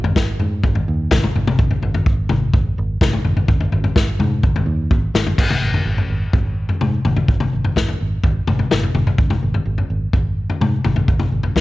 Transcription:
Already playing: fingered electric bass G#1
0.04 floor tom
0.16 fingered electric bass G#1, kick, snare
0.40 fingered electric bass G#2, floor tom
0.63 fingered electric bass G#1, kick, floor tom
0.75 floor tom
0.88 fingered electric bass D#2
1.11 fingered electric bass G#1, kick, snare, floor tom, mid tom
1.24 mid tom
1.35 fingered electric bass G#1, floor tom
1.47 floor tom, mid tom
1.59 fingered electric bass G#1, kick, floor tom
1.71 floor tom
1.82 fingered electric bass G#1, floor tom
1.94 floor tom
2.06 fingered electric bass G#1, kick
2.29 fingered electric bass G#1, floor tom, mid tom
2.53 fingered electric bass G#1, kick, floor tom
2.78 fingered electric bass G#1
3.01 fingered electric bass G#1, kick, snare, floor tom, mid tom
3.13 mid tom
3.25 fingered electric bass G#1, floor tom
3.37 floor tom
3.48 fingered electric bass G#1, kick, floor tom
3.61 floor tom
3.72 fingered electric bass G#1, floor tom
3.84 floor tom
3.96 fingered electric bass G#1, kick, snare
4.19 fingered electric bass G#2, floor tom, mid tom
4.43 fingered electric bass G#1, kick, floor tom
4.56 floor tom
4.66 fingered electric bass D#2
4.91 fingered electric bass G#1, kick, high tom
5.14 fingered electric bass G#1, snare
5.27 floor tom
5.38 fingered electric bass G#1, kick, floor tom, crash
5.50 floor tom, mid tom
5.61 fingered electric bass G#1
5.74 floor tom
5.85 fingered electric bass G#1
5.98 floor tom
6.08 fingered electric bass G#1
6.33 fingered electric bass G#1, kick, floor tom
6.69 floor tom
6.81 fingered electric bass G#2, mid tom
7.05 fingered electric bass G#1, floor tom, mid tom
7.17 floor tom
7.28 fingered electric bass G#1, kick, floor tom
7.40 floor tom, mid tom
7.53 fingered electric bass G#1
7.65 floor tom
7.76 fingered electric bass G#1, kick, snare
7.88 floor tom
8.01 fingered electric bass G#1
8.24 fingered electric bass G#1, kick, floor tom
8.47 fingered electric bass G#1, floor tom, mid tom
8.59 floor tom
8.71 fingered electric bass G#1, snare, mid tom
8.83 floor tom
8.95 fingered electric bass G#1, floor tom, mid tom
9.07 floor tom
9.18 fingered electric bass G#1, kick, floor tom
9.30 floor tom, mid tom
9.43 fingered electric bass G#1
9.54 floor tom
9.65 fingered electric bass G#1
9.78 floor tom
9.90 fingered electric bass G#1
10.13 fingered electric bass G#1, kick, floor tom
10.50 floor tom
10.61 fingered electric bass G#2, mid tom
10.84 fingered electric bass G#1, floor tom, mid tom
10.96 floor tom
11.08 fingered electric bass G#1, kick, floor tom
11.19 floor tom, mid tom
11.32 fingered electric bass G#1
11.43 floor tom
11.56 fingered electric bass G#1, kick, snare

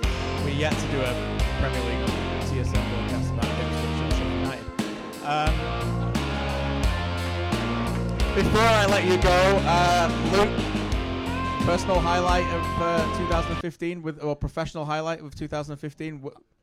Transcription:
0.03 picked electric bass F1, overdriven electric guitar F2 C3 F3, tonewheel organ C4 F4 A4 C5, kick, crash
0.37 picked electric bass F1, overdriven electric guitar F2 C3, closed hi-hat
0.71 picked electric bass G#1, overdriven electric guitar G#2 D#3 G#3, tonewheel organ G#3 D#4 G#4 D#5, snare, closed hi-hat
0.89 snare
1.06 closed hi-hat
1.38 picked electric bass C2, overdriven electric guitar C3 G3 C4, tonewheel organ G3 C4 G4 C5, kick, closed hi-hat
1.73 closed hi-hat
2.06 picked electric bass F1, overdriven electric guitar F2 C3 F3, tonewheel organ C4 F4 C5 A5, snare, closed hi-hat
2.41 picked electric bass F1, overdriven electric guitar F2 C3, closed hi-hat
2.74 picked electric bass G#1, overdriven electric guitar G#2 D#3 G#3, kick, closed hi-hat
3.08 picked electric bass F1, overdriven electric guitar F2 C3, closed hi-hat
3.42 picked electric bass D#2, overdriven electric guitar D#3 A#3 D#4, tonewheel organ A#3 D#4 A#4 D#5, snare, closed hi-hat
3.60 snare
3.77 closed hi-hat
4.11 picked electric bass F1, overdriven electric guitar F2 C3 F3, tonewheel organ C4 F4 A4 C5, kick, closed hi-hat
4.45 closed hi-hat
4.79 snare, closed hi-hat
5.13 closed hi-hat
5.46 picked electric bass A#1, overdriven electric guitar A#2 F3 A#3, tonewheel organ A#3 F4 A#4 F5, kick, closed hi-hat
5.81 picked electric bass A#1, overdriven electric guitar A#2 F3, closed hi-hat
6.14 picked electric bass C#2, overdriven electric guitar C#3 G#3 C#4, tonewheel organ C#4 G#4 C#5 G#5, snare, closed hi-hat
6.33 snare
6.49 closed hi-hat
6.83 picked electric bass F2, overdriven electric guitar F3 C4 F4, tonewheel organ C4 F4 C5 F5, kick, closed hi-hat
7.18 closed hi-hat
7.51 picked electric bass A#1, overdriven electric guitar A#2 F3 A#3, tonewheel organ A#3 F4 A#4 F5, snare, closed hi-hat
7.86 picked electric bass A#1, overdriven electric guitar A#2 F3, closed hi-hat
8.19 picked electric bass C#2, overdriven electric guitar C#3 G#3 C#4, kick, closed hi-hat
8.53 picked electric bass A#1, overdriven electric guitar A#2 F3, closed hi-hat
8.87 picked electric bass G#2, overdriven electric guitar G#3 D#4 G#4, snare, closed hi-hat
9.06 snare
9.22 picked electric bass C#2, overdriven electric guitar C#3 G#3 C#4, tonewheel organ C#4 G#4 C#5 G#5, kick, closed hi-hat
9.57 snare
9.74 snare
9.89 picked electric bass A#1, overdriven electric guitar A#2 F3 A#3, tonewheel organ A#3 F4 A#4 F5
10.08 snare
10.24 snare
10.58 picked electric bass G#1, overdriven electric guitar G#2 D#3 G#3, snare
10.75 snare
10.92 picked electric bass F1, overdriven electric guitar F2 C3 F3 A3 C4 F4, kick, closed hi-hat
11.25 picked electric bass F1, overdriven electric guitar F2 C3, lead electric guitar C5, closed hi-hat
11.44 snare
11.60 picked electric bass F1, overdriven electric guitar F2 C3, snare, closed hi-hat
11.80 lead electric guitar A#4
11.95 picked electric bass F1, overdriven electric guitar F2 C3 F3, lead electric guitar D5, kick, closed hi-hat
12.28 picked electric bass F1, overdriven electric guitar F2 C3, lead electric guitar C5, kick, closed hi-hat
12.63 overdriven electric guitar F2 C3, lead electric guitar C5, closed hi-hat
12.97 picked electric bass F1, overdriven electric guitar F2 C3 F3, snare, closed hi-hat
13.31 picked electric bass F1, overdriven electric guitar F2 C3 F3 A3 C4 F4, kick, closed hi-hat
13.36 lead electric guitar D5
13.50 snare

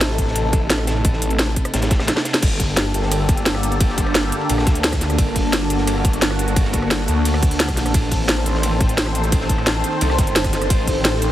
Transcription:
Already playing: detuned saw bass A1, analog synth pad C3 A3 D#4 A4
0.01 snare, closed hi-hat, ride
0.18 detuned saw bass A1, kick, closed hi-hat, ride
0.28 snare
0.35 closed hi-hat, ride
0.53 kick, closed hi-hat, ride
0.70 snare, closed hi-hat, ride
0.79 cross-stick, snare
0.87 snare, closed hi-hat, ride
0.97 ride
1.05 detuned saw bass A1, kick, closed hi-hat, ride
1.13 snare
1.22 closed hi-hat, ride
1.30 closed hi-hat, ride
1.39 snare, closed hi-hat, ride
1.56 kick, closed hi-hat, ride
1.65 cross-stick, closed hi-hat, ride
1.74 detuned saw bass A1, snare, closed hi-hat, ride
1.82 snare, closed hi-hat, ride
1.90 kick, snare, closed hi-hat, ride
1.99 cross-stick, snare, ride
2.08 snare, closed hi-hat, ride
2.16 snare, ride
2.25 snare, closed hi-hat, ride
2.34 snare, closed hi-hat, ride
2.42 detuned saw bass G1, analog synth pad D3 A#3 G4 A4, ambient pad D4, kick, closed hi-hat, crash, ride
2.54 ambient pad A#3
2.60 kick, closed hi-hat, open hi-hat
2.77 snare, closed hi-hat, ride
2.94 detuned saw bass G1, closed hi-hat, ride
3.03 snare
3.11 cross-stick, closed hi-hat, ride
3.29 kick, closed hi-hat, ride
3.37 closed hi-hat
3.45 snare, closed hi-hat, ride
3.55 cross-stick, snare
3.63 closed hi-hat, ride
3.71 closed hi-hat, ride
3.80 detuned saw bass G1, kick, closed hi-hat, ride
3.89 snare
3.98 kick, closed hi-hat, ride
4.06 cross-stick, ride
4.15 snare, closed hi-hat, ride
4.32 closed hi-hat, ride
4.41 ride
4.49 detuned saw bass A#1, closed hi-hat, ride
4.58 cross-stick, snare
4.67 detuned saw bass D2, kick, snare, closed hi-hat, ride
4.75 closed hi-hat
4.84 snare, closed hi-hat, ride
4.93 kick, cross-stick, snare, closed hi-hat
5.01 snare, closed hi-hat, ride
5.10 cross-stick, closed hi-hat
5.18 detuned saw bass G1, analog synth pad F#4, kick, closed hi-hat, ride
5.36 kick, closed hi-hat, open hi-hat
5.53 snare, closed hi-hat, ride
5.70 detuned saw bass G1, closed hi-hat, ride
5.78 snare
5.87 cross-stick, closed hi-hat, ride
6.05 kick, closed hi-hat, ride
6.13 closed hi-hat
6.22 snare, closed hi-hat, ride
6.30 cross-stick, snare
6.39 closed hi-hat, ride
6.48 closed hi-hat, ride
6.56 detuned saw bass G1, kick, closed hi-hat, ride
6.64 snare
6.73 kick, closed hi-hat, ride
6.82 cross-stick, ride
6.91 snare, closed hi-hat, ride
7.07 detuned saw bass D2, closed hi-hat, ride
7.25 closed hi-hat, open hi-hat, ride
7.34 cross-stick, ride
7.43 kick, closed hi-hat
7.51 closed hi-hat, open hi-hat
7.60 snare, closed hi-hat, ride
7.68 kick, cross-stick, closed hi-hat
7.76 snare, closed hi-hat, open hi-hat
7.86 cross-stick, closed hi-hat
7.94 detuned saw bass A1, analog synth pad D#3 C4 C5, ambient pad D#4, kick, closed hi-hat, ride
8.04 ambient pad A4
8.11 kick, closed hi-hat, open hi-hat
8.28 ambient pad C5, snare, closed hi-hat, ride
8.39 ambient pad A5
8.46 detuned saw bass A1, closed hi-hat, ride
8.55 snare
8.63 cross-stick, closed hi-hat, ride
8.80 kick, closed hi-hat, ride
8.89 closed hi-hat
8.97 snare, closed hi-hat, ride
9.06 cross-stick, snare
9.15 closed hi-hat, ride
9.24 closed hi-hat, ride
9.32 detuned saw bass A1, kick, closed hi-hat, ride
9.40 snare
9.49 kick, closed hi-hat, ride
9.58 cross-stick, ride
9.67 snare, closed hi-hat, ride
9.84 closed hi-hat, ride
9.93 ride
10.01 detuned saw bass C2, closed hi-hat, ride
10.10 cross-stick, snare
10.18 detuned saw bass G1, kick, snare, closed hi-hat, ride
10.27 closed hi-hat
10.35 snare, closed hi-hat, ride
10.44 kick, cross-stick, snare, closed hi-hat
10.53 snare, closed hi-hat, ride
10.62 cross-stick, closed hi-hat
10.70 detuned saw bass A1, analog synth pad G4, kick, closed hi-hat, ride
10.87 kick, closed hi-hat, open hi-hat
11.05 snare, closed hi-hat, ride
11.22 detuned saw bass A1, closed hi-hat, ride

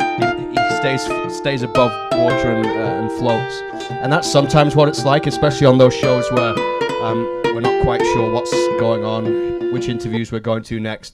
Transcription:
Already playing: steel-string acoustic guitar F3 F4 A4
0.00 steel-string acoustic guitar D#4, resonator guitar played with a steel bar G5
0.18 steel-string acoustic guitar F3 F4
0.22 resonator guitar played with a steel bar F5
0.57 resonator guitar played with a steel bar F5
0.69 steel-string acoustic guitar F3 A4
1.06 steel-string acoustic guitar F4
1.10 resonator guitar played with a steel bar D#5
1.24 steel-string acoustic guitar F3
1.60 steel-string acoustic guitar A4
1.75 steel-string acoustic guitar C3 G4, resonator guitar played with a steel bar D#5
2.11 steel-string acoustic guitar E4, resonator guitar played with a steel bar E5
2.30 steel-string acoustic guitar C3 G4, resonator guitar played with a steel bar C5
2.63 resonator guitar played with a steel bar A#4
2.84 steel-string acoustic guitar C3 G4
3.19 steel-string acoustic guitar E4
3.29 steel-string acoustic guitar G4
3.38 steel-string acoustic guitar C3
3.73 steel-string acoustic guitar E4
3.80 steel-string acoustic guitar G4
3.89 steel-string acoustic guitar C3 G4
4.25 steel-string acoustic guitar E4
4.43 steel-string acoustic guitar C3 G4
4.97 steel-string acoustic guitar C3 G4
5.32 steel-string acoustic guitar G4
5.49 steel-string acoustic guitar C3
5.85 steel-string acoustic guitar A#4
6.03 steel-string acoustic guitar G3 B4, resonator guitar played with a steel bar D5
6.37 steel-string acoustic guitar F4, resonator guitar played with a steel bar D#5
6.55 steel-string acoustic guitar G3 F4, resonator guitar played with a steel bar B4
6.81 resonator guitar played with a steel bar A#4
6.89 resonator guitar played with a steel bar B4
7.08 steel-string acoustic guitar G3 F4
7.44 steel-string acoustic guitar F4, resonator guitar played with a steel bar A#4
7.64 steel-string acoustic guitar G3, resonator guitar played with a steel bar G4
8.00 steel-string acoustic guitar F4, resonator guitar played with a steel bar B4
8.18 steel-string acoustic guitar G3 F4
8.52 steel-string acoustic guitar F4, resonator guitar played with a steel bar B4
8.70 steel-string acoustic guitar G3 F4
9.25 steel-string acoustic guitar G3 F4
9.61 steel-string acoustic guitar F4
9.77 steel-string acoustic guitar G3
10.13 steel-string acoustic guitar A4

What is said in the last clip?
he, he stays stays above water and uh, and floats. And that's sometimes what it's like, especially on those shows where um, we're not quite sure what's going on, which interviews we're going to next.